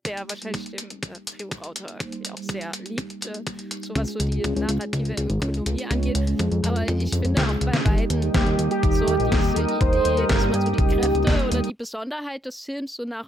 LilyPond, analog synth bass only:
\new Staff \with { instrumentName = "Analog synth bass" } { \clef bass \time 4/4 \key ees \mixolydian \tempo 4 = 123 r1 | r1 | des,16 r16 des,8 des,16 des,16 des,16 r16 des,8 des,16 aes,,16 des,8 des,16 r16 | des,8 des,8 f,16 f,16 f,8 f,8 f,16 f,16 des,8 des,16 r16 |
ees,16 r16 ees,8 ees,16 ees,16 ees,16 r16 ees,8 ees,16 bes,,16 ees,8 ees,16 r16 | ees,8 ees,8 g,16 g,16 g,8 des,8 des,16 des,16 ees,16 r16 ees,16 r16 | }